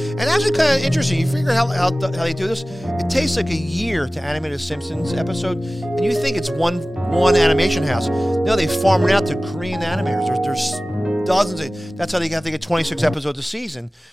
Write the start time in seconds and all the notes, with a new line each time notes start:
Already playing: A#2 G#3 C4 F4 G#4 A#4 C5 F5 G5 G#5 A#5
0.08 D#4
0.23 G#4
0.39 D#4
0.55 G#3 C#5
0.70 F3
0.84 C3 D#5
1.01 A#3
1.16 D#4
1.31 G4
1.47 A#4 D#5
1.64 G4
1.81 D#4 G5
1.98 G4
2.17 A#4 D#5
2.34 G4
2.53 A#3
2.69 G3
2.83 F2 F3 A#3 D#4
2.88 F5
4.70 C#4 A#4
4.92 A#2 F3
5.01 A#3 C#4
5.08 F4 C5
5.82 G#4 F5
6.15 G4 D#5
6.47 F4 C#5
6.96 F#2
7.00 G#3 A#3
7.08 C#4
7.12 G#4 F5
7.61 F#4 D#5
7.75 F4 C#5
7.89 F#2 G#3
7.98 A#3
8.06 C#4 A#4
8.68 F4 C#5
8.85 G#2
8.90 F#3 A#3
8.98 C4 D#5
9.03 F#4
9.72 C5 G#5
9.89 G#2
9.94 F#3 A#3
10.02 C4 F#5
10.07 A#4
10.72 F#4 D#5
10.89 G#2
10.93 G#3 A#3
11.01 C4 C5
11.06 D#4
12.77 C#4 A#4
12.98 A#2 F3
13.06 A#3 C#4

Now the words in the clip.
and actually kind of interesting. You figure how, how how they do this. It takes like a year to animate a Simpsons episode, and you think it's one one animation house. No, they farm it out to Korean animators. There's there's dozens of. That's how they have to get 26 episodes a season.